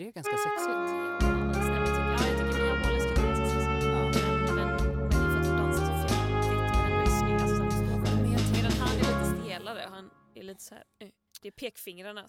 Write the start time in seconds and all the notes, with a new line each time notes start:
0.25 G#4
0.56 G#3 C#4 F4
1.19 C#2 C#3 F3 G#3 C#4 F4 G#4, kick, closed hi-hat
1.53 C#4 F4 G#4, closed hi-hat
1.85 C#2, closed hi-hat
2.17 G#3 C#4 E4 G#4 A#4, snare, closed hi-hat
2.26 F4
2.52 C#4 F4 A#4, closed hi-hat
2.84 C2, kick, closed hi-hat
3.16 C#2 C#3 F#3 A3 C#4 F#4 G#4 A4, kick, closed hi-hat
3.23 A4
3.49 closed hi-hat
3.81 C#2, closed hi-hat
4.13 F#3 A3 C#4 G#4 A4, snare, closed hi-hat
4.22 A4
4.47 F4, closed hi-hat
4.78 C#2, kick, closed hi-hat
5.11 D#2 D#3 A#3 C#4 D#4 F4 F#4 G4, kick, closed hi-hat
5.15 C#4 G4
5.45 closed hi-hat
5.76 D#2 G4, closed hi-hat
6.07 G#1 G#2 D#3 G#3 C4 D#4 F#4 G#4, closed hi-hat
6.11 C4 D#4 G#4, snare
6.42 closed hi-hat
6.73 F#1, kick, closed hi-hat
7.05 G#1 G#2 C#3 F3 G#3 F4 G4 G#4, kick, closed hi-hat
7.11 G#4
7.39 closed hi-hat
7.70 G#1, closed hi-hat
8.01 G#1 G#2 D#3 G#3 B3 C4 D#4 F#4, snare
8.06 G#4
8.11 C4
8.37 snare
8.53 snare
8.68 C2, snare
8.86 snare
8.99 C#2 F3 G#3 C#4 F4 G#4 C#5, snare